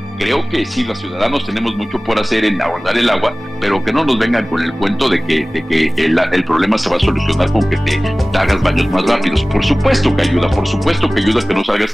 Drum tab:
SH |------------------------------------------------|------------------------------------------------|------------------------------------------------|x--x--x--x--x--x--x--x--x--x--x--x--x--x--x--x--|
SD |------------------------------------------------|------------------------------------------------|------------------------------------------------|------------------------o-----------------------|
BD |------------------------------------------------|------------------------------------------------|------------------------------------------------|o-----------------------o-----o-----------------|

SH |x--x-----x--x--x--x-----x--x--x--x--x-xxx-x--xx-|
SD |------------------------o-----------------------|
BD |o-----------------------o-----------------------|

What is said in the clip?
creo que sí, los ciudadanos tenemos mucho por hacer en abordar el agua, pero que no nos vengan con el cuento de que, de que el, el, problema se va a solucionar con que te hagas baños más rápidos. Por supuesto que ayuda, por supuesto que ayuda que no salgas